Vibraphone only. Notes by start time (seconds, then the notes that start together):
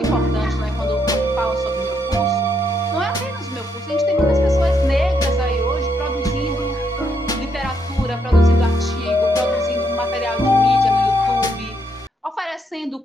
0.80 D5
1.12 C5
2.14 F5
3.90 D5
4.22 C#5
5.24 B4
9.06 D#5
9.35 C5
9.40 D5
10.45 G5